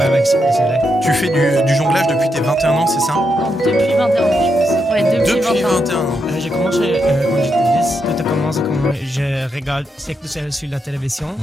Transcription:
Already playing: vibraphone C#5
0.03 grand piano E3 B3 C#4 F#4 A#4
0.32 grand piano D#3 C#4 F#4 A4
0.42 vibraphone F5
0.53 grand piano D#3 C#4 F#4 A4, vibraphone D#5
0.69 vibraphone E5
0.82 grand piano G#2 C4 E4 F#4 B4, vibraphone F#5
1.04 grand piano G#2 C4 E4 F#4 B4
1.27 vibraphone B4
1.33 grand piano C#3 D#4 E4 G#4 B4
1.43 vibraphone C#5
1.55 grand piano C#3 D#4 E4 G#4 C#5, vibraphone E5
1.85 grand piano C#3 D#4 E4 G#4 B4, vibraphone G#5
1.99 vibraphone E5
2.06 grand piano C#3 D#4 E4 G#4 B4
2.35 grand piano C#3 D#4 E4 G#4 B4
2.44 vibraphone D#5
2.58 vibraphone E5
2.63 grand piano A#2 C#4 E4 G#4
2.73 vibraphone G#5
2.85 grand piano A#2 C#4 E4 G#4
3.02 vibraphone B5
3.14 grand piano D#2 G3 B3 C#4 F#4, vibraphone G5
3.36 grand piano D#2 G3 B3 C#4 F#4
3.60 vibraphone B4
3.65 grand piano G#2 A#3 B3 D#4 F#4
3.73 vibraphone C#5
3.88 grand piano G#2 A#3 B3 D#4 G#4
4.17 grand piano F2 A3 C4 D#4 F#4, vibraphone D#5
4.32 vibraphone F5
4.38 grand piano F2 A3 C4 D#4 F4
4.47 vibraphone D5
4.61 vibraphone E5
4.67 grand piano F2 A3 C4 D#4 F#4
4.91 vibraphone D#5
4.97 grand piano A#2 G#3 C#4 E4
5.05 vibraphone C#5
5.18 grand piano A#2 G#3 C#4 E4, vibraphone B4
5.48 grand piano D#2 G3 B3 C#4 F#4
5.70 grand piano D#2 G3 B3 C#4 F#4
5.92 grand piano D#2 F#3 A#3 C#4 F4
6.21 grand piano D#2 F#3 A#3 C#4 D#4
6.49 grand piano D#2 F#3 A#3 C#4 F4, vibraphone C#5
6.66 vibraphone F4
6.72 grand piano D#2 F#3 A#3 C#4 F4
6.80 vibraphone A#4
6.94 vibraphone C#5
7.01 grand piano D#2 F#3 A#3 C#4 G#4
7.08 vibraphone C5
7.22 grand piano A#2 G#3 C#4 E4, vibraphone C#5
7.38 vibraphone D#5
7.52 grand piano A#2 G#3 C#4 E4, vibraphone F5
7.74 grand piano D#2 G3 C#4 F4
8.02 grand piano D#2 G3 C#4 F4
8.25 grand piano G#2 B3 C#4 D#4 F#4 A#4
8.55 grand piano G#2 B3 C#4 D#4 F#4 A#4
8.83 grand piano G#2 B3 C#4 D#4 F#4 B4, vibraphone C#5

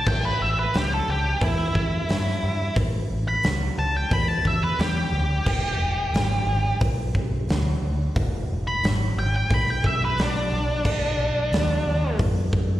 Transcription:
0.07 fingered electric bass A1, lead electric guitar G5, kick, crash
0.25 lead electric guitar B4
0.41 fingered electric bass A1, lead electric guitar E5
0.59 lead electric guitar B4
0.74 fingered electric bass C#2, lead electric guitar G4, snare, open hi-hat
0.94 lead electric guitar A4
1.08 fingered electric bass C#2, lead electric guitar G4
1.41 fingered electric bass E2, lead electric guitar E4, kick, open hi-hat
1.75 fingered electric bass E2, kick
2.09 fingered electric bass G2, snare, open hi-hat
2.28 snare
2.43 fingered electric bass G2
2.76 fingered electric bass A1, kick, open hi-hat
3.11 fingered electric bass A1
3.28 lead electric guitar B5
3.43 fingered electric bass C#2, snare, open hi-hat
3.78 fingered electric bass C#2, lead electric guitar A5
3.97 lead electric guitar G5
4.11 fingered electric bass E2, lead electric guitar B5, kick, open hi-hat
4.28 lead electric guitar A5
4.45 fingered electric bass E2, lead electric guitar E5, kick
4.64 lead electric guitar B4
4.79 fingered electric bass E2, lead electric guitar G4, snare, open hi-hat
5.12 fingered electric bass D2
5.46 fingered electric bass E1, kick, crash
5.79 fingered electric bass E1
6.13 fingered electric bass G#1, snare, open hi-hat
6.47 fingered electric bass G#1
6.81 fingered electric bass B1, kick, open hi-hat
7.15 fingered electric bass B1, kick
7.49 fingered electric bass D2, snare, open hi-hat
7.82 fingered electric bass D2
8.16 fingered electric bass E1, kick, open hi-hat
8.50 fingered electric bass E1
8.67 lead electric guitar B5
8.83 fingered electric bass G#1, snare, open hi-hat
9.17 fingered electric bass G#1, lead electric guitar G5
9.36 lead electric guitar G5
9.51 fingered electric bass B1, lead electric guitar B5, kick, open hi-hat
9.70 lead electric guitar G5
9.84 fingered electric bass B1, lead electric guitar E5, kick
10.05 lead electric guitar B4
10.18 fingered electric bass B1, snare, open hi-hat
10.22 lead electric guitar D4
10.52 fingered electric bass B1
10.85 fingered electric bass B1, kick, crash
11.18 fingered electric bass B1
11.52 fingered electric bass D#2, snare, open hi-hat
11.86 fingered electric bass D#2
12.19 fingered electric bass F#2, kick, open hi-hat
12.53 fingered electric bass F#2, kick

